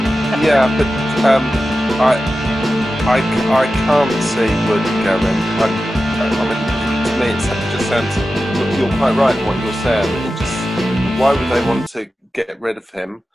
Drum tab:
CC |xxxxxxxx|xxxxxxxx|xxxxxxxx|xxxxxxxx|
HH |--------|--------|--------|--------|
SD |--o---o-|--o---o-|--o---o-|--o---o-|
BD |o---o---|o---oo--|o---o---|o---o---|

CC |xxxxxxxx|xxxx----|--------|--------|
HH |--------|--------|o-o-o-o-|o-o-o-o-|
SD |--o---o-|--o-oooo|--o---o-|--o---o-|
BD |o---o---|o---o---|o--o-o--|o--o-o--|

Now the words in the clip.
yeah, but um, I, I, I can't see Wood going. I, I, I mean, it, to me, it just sounds. You're, you're quite right in what you're saying. It just. Why would they want to get rid of him?